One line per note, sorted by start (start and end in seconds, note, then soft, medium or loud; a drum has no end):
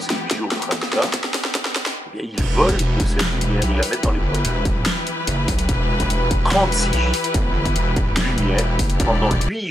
0.00 1.92 E2 medium
0.00 1.92 E3 medium
0.00 1.92 B3 medium
0.00 1.92 G4 medium
0.10 snare medium
0.10 closed hi-hat medium
0.31 kick loud
0.31 snare medium
0.31 closed hi-hat medium
0.52 snare medium
0.62 closed hi-hat medium
0.72 kick loud
0.72 snare medium
0.72 closed hi-hat medium
0.83 snare medium
0.93 snare medium
1.03 snare medium
1.03 closed hi-hat soft
1.14 kick loud
1.14 snare medium
1.14 closed hi-hat medium
1.24 snare medium
1.34 snare loud
1.34 open hi-hat medium
1.45 snare medium
1.55 kick loud
1.55 snare loud
1.55 closed hi-hat medium
1.65 snare medium
1.76 snare loud
1.76 closed hi-hat medium
1.86 snare medium
2.38 2.77 E1 medium
2.38 9.49 E3 medium
2.38 9.49 E4 medium
2.38 9.49 G4 medium
2.38 8.98 B4 medium
2.38 kick loud
2.38 closed hi-hat medium
2.38 crash loud
2.69 kick medium
2.69 closed hi-hat medium
2.79 3.60 E1 loud
2.79 closed hi-hat medium
3.00 kick loud
3.00 closed hi-hat medium
3.21 snare loud
3.21 clap loud
3.21 closed hi-hat medium
3.41 closed hi-hat medium
3.62 3.81 B1 loud
3.62 closed hi-hat medium
3.83 open hi-hat medium
3.93 closed hi-hat medium
4.03 4.43 G1 medium
4.03 kick loud
4.03 closed hi-hat medium
4.34 closed hi-hat medium
4.45 4.84 E1 loud
4.45 closed hi-hat medium
4.65 kick loud
4.65 closed hi-hat medium
4.86 snare loud
4.86 clap medium
4.86 closed hi-hat medium
5.07 closed hi-hat medium
5.27 5.46 F#1 loud
5.27 closed hi-hat medium
5.48 5.67 B1 loud
5.48 kick medium
5.48 open hi-hat medium
5.59 closed hi-hat medium
5.69 6.09 E1 medium
5.69 kick loud
5.69 closed hi-hat medium
6.00 kick medium
6.00 closed hi-hat medium
6.10 6.91 E1 loud
6.10 closed hi-hat medium
6.31 kick loud
6.31 closed hi-hat medium
6.52 snare loud
6.52 clap medium
6.52 closed hi-hat medium
6.72 closed hi-hat medium
6.93 7.12 B1 loud
6.93 closed hi-hat medium
7.14 open hi-hat medium
7.24 closed hi-hat medium
7.34 7.74 G1 medium
7.34 kick loud
7.34 closed hi-hat medium
7.65 kick medium
7.65 closed hi-hat medium
7.76 8.15 E1 loud
7.76 closed hi-hat medium
7.96 kick loud
7.96 closed hi-hat soft
8.17 8.36 E1 loud
8.17 snare loud
8.17 clap medium
8.17 closed hi-hat medium
8.38 8.77 E1 medium
8.38 closed hi-hat medium
8.58 closed hi-hat medium
8.79 8.98 F#1 loud
8.79 kick medium
8.79 open hi-hat medium
8.90 closed hi-hat medium
9.00 9.40 E1 medium
9.00 9.49 D5 medium
9.00 kick loud
9.00 closed hi-hat medium
9.31 kick medium
9.31 closed hi-hat medium
9.41 9.49 E1 loud
9.41 closed hi-hat medium